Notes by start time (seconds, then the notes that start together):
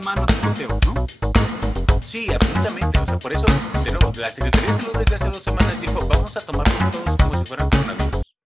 0.02 closed hi-hat
0.16 B1, closed hi-hat
0.29 G#2, kick, snare, clap
0.42 G#2, closed hi-hat
0.56 closed hi-hat
0.69 G#1, closed hi-hat
0.82 kick, closed hi-hat
0.96 B1, closed hi-hat
1.08 closed hi-hat
1.22 G#1, closed hi-hat
1.36 G#2, kick, snare, clap
1.48 closed hi-hat
1.62 G#1, closed hi-hat
1.75 F1, closed hi-hat
1.89 F#1, kick, closed hi-hat
2.02 closed hi-hat
2.15 closed hi-hat
2.28 F#1, closed hi-hat
2.42 F#2, kick, snare, clap
2.55 F#2, closed hi-hat
2.68 closed hi-hat
2.81 D#2, closed hi-hat
2.94 C#2, kick, closed hi-hat
3.08 F2, closed hi-hat
3.21 closed hi-hat
3.34 C#2, closed hi-hat
3.48 C#3, kick, snare, clap
3.61 closed hi-hat
3.74 C#2, open hi-hat
3.88 F#1, closed hi-hat
4.01 G#1, kick, closed hi-hat
4.14 closed hi-hat
4.27 closed hi-hat
4.41 B1, closed hi-hat
4.54 G#2, kick, snare, clap
4.67 G#2, closed hi-hat
4.81 closed hi-hat
4.94 G#1, closed hi-hat
5.07 kick, closed hi-hat
5.21 B1, closed hi-hat
5.33 closed hi-hat
5.47 G#1, closed hi-hat
5.60 G#2, kick, snare, clap
5.73 closed hi-hat
5.87 G#1, closed hi-hat
6.00 F1, closed hi-hat
6.13 F#1, kick, closed hi-hat
6.27 closed hi-hat
6.39 closed hi-hat
6.53 F#1, closed hi-hat
6.66 F#2, kick, snare, clap
6.80 F#2, closed hi-hat
6.93 closed hi-hat
7.06 D#2, closed hi-hat
7.19 C#2, kick, closed hi-hat
7.33 F2, closed hi-hat
7.46 closed hi-hat
7.59 C#2, closed hi-hat
7.73 C#3, kick, snare, clap
7.86 closed hi-hat
7.99 C#2, closed hi-hat
8.12 F#1, closed hi-hat